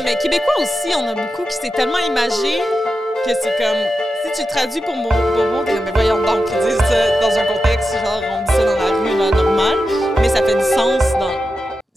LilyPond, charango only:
\new Staff \with { instrumentName = "Charango" } { \time 6/8 \key d \minor \tempo 4. = 71 <a' d'' f''>8 <a' d'' f''>16 <d'' f''>16 <a' d'' f''>8 <a' d'' f''>16 <d'' f''>16 <a' d'' f''>8 <a' d'' f''>16 <d'' f''>16 | <a' c'' f''>8 <a' c'' f''>16 <c'' f''>16 <a' c'' f''>8 <a' c'' f''>16 <c'' f''>16 <a' c'' f''>8 <a' c'' f''>16 <c'' f''>16 | <a' d'' f''>8 <a' d'' f''>16 <d'' f''>16 <a' d'' f''>8 <a' d'' f''>16 <d'' f''>16 <a' d'' f''>8 <a' d'' f''>16 <d'' f''>16 | <a' d'' f''>8 <a' d'' f''>16 <d'' f''>16 <a' d'' f''>8 <a' d'' f''>16 <d'' f''>16 <a' d'' f''>8 <a' d'' f''>16 <d'' f''>16 |
<a' d'' f''>8 <a' d'' f''>16 <d'' f''>16 <a' d'' f''>8 <a' d'' f''>16 <d'' f''>16 <a' d'' f''>8 <a' d'' f''>16 <d'' f''>16 | <e' g' c'' e'' g''>8 <e' c'' e'' g''>16 <e' c'' g''>16 <e' g' c'' e'' g''>8 <e' c'' e'' g''>16 <e' c'' g''>16 <e' g' c'' e'' g''>8 <e' c'' e'' g''>16 <e' c'' g''>16 | <e' g' c'' e'' g''>8 <e' c'' e'' g''>16 <e' c'' g''>16 <e' g' c'' e'' g''>8 <e' c'' e'' g''>16 <e' c'' g''>16 <e' g' c'' e'' g''>8 <e' c'' e'' g''>16 <e' c'' g''>16 | }